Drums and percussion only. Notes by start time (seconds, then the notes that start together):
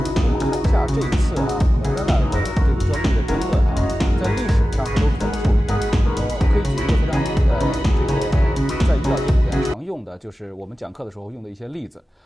0.05 closed hi-hat
0.16 kick, snare, closed hi-hat
0.40 open hi-hat
0.53 closed hi-hat
0.64 kick, closed hi-hat
0.88 open hi-hat
1.01 closed hi-hat
1.12 kick, snare, closed hi-hat
1.36 open hi-hat
1.49 closed hi-hat
1.60 kick, closed hi-hat
1.85 open hi-hat
1.97 closed hi-hat
2.08 kick, snare, closed hi-hat
2.32 open hi-hat
2.45 closed hi-hat
2.56 kick, closed hi-hat
2.80 open hi-hat
2.94 closed hi-hat
3.04 kick, snare, closed hi-hat
3.28 open hi-hat
3.42 closed hi-hat
3.53 kick, closed hi-hat
3.77 open hi-hat
3.90 closed hi-hat
4.00 kick, snare, closed hi-hat
4.24 open hi-hat
4.37 closed hi-hat
4.49 kick, closed hi-hat
4.73 open hi-hat
4.86 closed hi-hat
4.96 kick, snare, closed hi-hat
5.21 open hi-hat
5.34 closed hi-hat
5.45 kick, closed hi-hat
5.69 open hi-hat
5.82 closed hi-hat
5.93 kick, snare, closed hi-hat
6.17 open hi-hat
6.30 closed hi-hat
6.41 kick, closed hi-hat
6.65 open hi-hat
6.78 closed hi-hat
6.89 kick, snare, closed hi-hat
7.13 open hi-hat
7.26 closed hi-hat
7.37 kick, closed hi-hat
7.61 open hi-hat
7.74 closed hi-hat
7.84 kick, snare, closed hi-hat
8.09 open hi-hat
8.22 closed hi-hat
8.32 kick, closed hi-hat
8.56 open hi-hat
8.69 closed hi-hat
8.80 kick, snare, closed hi-hat
9.04 open hi-hat
9.17 closed hi-hat
9.28 kick, closed hi-hat
9.52 open hi-hat
9.65 closed hi-hat